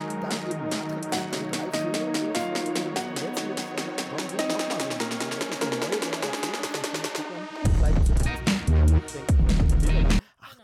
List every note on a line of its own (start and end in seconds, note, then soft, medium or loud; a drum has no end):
0.00 7.21 D#3 medium
0.00 7.21 F#3 medium
0.00 1.05 G#3 medium
0.00 7.21 D#4 medium
0.00 7.25 D#4 medium
0.00 1.05 G#4 medium
0.00 1.10 A#4 medium
0.00 7.25 D#5 medium
0.00 7.25 A#5 medium
0.00 riser medium
0.10 closed hi-hat soft
0.31 snare medium
0.31 closed hi-hat medium
0.51 closed hi-hat soft
0.71 snare medium
0.71 closed hi-hat medium
1.03 closed hi-hat medium
1.12 1.66 F#4 medium
1.12 7.23 C#5 medium
1.12 1.66 F#5 loud
1.12 snare medium
1.12 closed hi-hat medium
1.33 snare medium
1.33 closed hi-hat soft
1.53 snare medium
1.53 closed hi-hat medium
1.73 2.27 D#4 medium
1.73 2.27 D#5 medium
1.73 snare medium
1.73 closed hi-hat soft
1.94 snare medium
1.94 closed hi-hat medium
2.14 snare medium
2.14 closed hi-hat soft
2.35 2.88 F4 medium
2.35 2.88 F5 medium
2.35 snare medium
2.35 closed hi-hat medium
2.55 snare medium
2.66 closed hi-hat medium
2.76 snare medium
2.76 closed hi-hat medium
2.96 4.31 F#4 medium
2.96 4.31 F#5 medium
2.96 snare medium
2.96 closed hi-hat medium
3.16 snare medium
3.16 closed hi-hat medium
3.37 snare medium
3.37 closed hi-hat soft
3.57 snare medium
3.57 closed hi-hat medium
3.78 snare medium
3.78 closed hi-hat medium
3.98 snare medium
3.98 closed hi-hat medium
4.18 snare medium
4.29 closed hi-hat medium
4.39 4.92 D#4 medium
4.39 4.92 D#5 loud
4.39 snare medium
4.39 closed hi-hat medium
4.50 snare medium
4.59 snare medium
4.59 closed hi-hat medium
4.70 snare medium
4.80 snare medium
4.80 closed hi-hat medium
4.90 snare medium
5.00 5.54 A#3 medium
5.00 5.54 A#4 medium
5.00 snare medium
5.00 closed hi-hat medium
5.11 snare medium
5.20 snare medium
5.20 closed hi-hat medium
5.31 snare medium
5.41 snare loud
5.41 closed hi-hat medium
5.52 snare medium
5.61 6.15 A#3 medium
5.61 6.15 A#4 medium
5.61 snare loud
5.61 closed hi-hat medium
5.72 snare medium
5.82 snare loud
5.92 snare medium
5.92 closed hi-hat medium
6.02 snare loud
6.02 closed hi-hat medium
6.13 snare medium
6.22 7.25 G#3 medium
6.22 7.25 G#4 medium
6.22 snare loud
6.22 closed hi-hat medium
6.33 snare medium
6.33 closed hi-hat soft
6.43 snare loud
6.43 closed hi-hat medium
6.54 snare medium
6.63 snare loud
6.63 closed hi-hat medium
6.74 snare medium
6.84 snare loud
6.84 closed hi-hat medium
6.94 snare medium
7.04 snare loud
7.04 closed hi-hat medium
7.15 snare medium
7.24 high tom medium
7.35 high tom medium
7.56 mid tom medium
7.65 8.25 D#1 loud
7.65 10.19 D#4 medium
7.65 10.19 F#4 medium
7.65 10.19 A#4 medium
7.65 kick loud
7.65 closed hi-hat medium
7.65 crash loud
7.65 impact medium
7.86 closed hi-hat medium
7.96 kick loud
8.06 closed hi-hat medium
8.17 closed hi-hat medium
8.20 closed hi-hat medium
8.23 8.33 D#4 medium
8.23 8.33 A#4 medium
8.23 8.33 D#5 loud
8.23 closed hi-hat medium
8.47 snare loud
8.47 clap medium
8.47 closed hi-hat medium
8.67 8.97 D#2 loud
8.67 closed hi-hat medium
8.88 closed hi-hat medium
9.08 open hi-hat medium
9.29 kick loud
9.29 closed hi-hat medium
9.39 9.99 D#1 loud
9.49 snare medium
9.49 closed hi-hat medium
9.60 kick loud
9.69 closed hi-hat medium
9.80 closed hi-hat soft
9.83 closed hi-hat medium
9.87 10.00 A#4 medium
9.87 10.00 D#5 medium
9.87 closed hi-hat medium
9.91 10.00 D#4 medium
10.01 10.19 D#1 loud
10.10 snare loud
10.10 clap medium
10.10 closed hi-hat medium